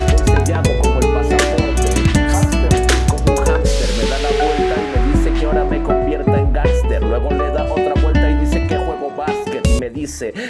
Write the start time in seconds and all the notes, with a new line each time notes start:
Already playing: C#3 A3 F#4 E5
0.08 F#1, kick, closed hi-hat
0.18 closed hi-hat
0.27 F#2 G#4, kick, closed hi-hat
0.36 cross-stick
0.46 closed hi-hat
0.55 cross-stick
0.65 B1 B2 D4 B4, kick, closed hi-hat
0.84 A4, closed hi-hat
1.02 G#4, closed hi-hat
1.30 F#4
1.39 D5, finger snap, snare, closed hi-hat
1.58 B1 E4, kick
1.77 F#4, closed hi-hat
1.82 closed hi-hat
1.87 closed hi-hat
1.91 closed hi-hat
1.96 E4, closed hi-hat
2.05 B1, kick
2.15 B1 D4, kick, closed hi-hat
2.33 F#2, open hi-hat
2.43 B1, kick
2.52 E4, closed hi-hat
2.71 B1 F#4, kick, closed hi-hat
2.77 closed hi-hat
2.83 closed hi-hat
2.89 finger snap, snare, closed hi-hat
3.08 B1, kick, closed hi-hat
3.18 closed hi-hat
3.27 B1 G#4 C#5, kick, closed hi-hat
3.37 closed hi-hat
3.46 A4 B4, closed hi-hat
3.55 cross-stick
3.65 F#1 C#5, downlifter
3.83 B4
4.02 A4
4.30 G#4
4.40 F#5
4.58 F#4
4.76 G#4
4.95 F#1 F#4
5.14 F#1 E4
5.52 F#4
5.71 E4
5.90 F#4 E5
6.27 F#2 G#4
6.36 F#2
6.46 F#1
6.65 B1 B4
6.84 A4
7.02 G#4
7.30 F#4
7.39 D5
7.58 E4
7.76 F#4
7.96 B1 E4
8.15 B1 D4
8.52 E4
8.62 F#2
8.71 F#4
8.76 B1
9.27 G#4
9.46 A4
9.65 F#1 C#5, kick, crash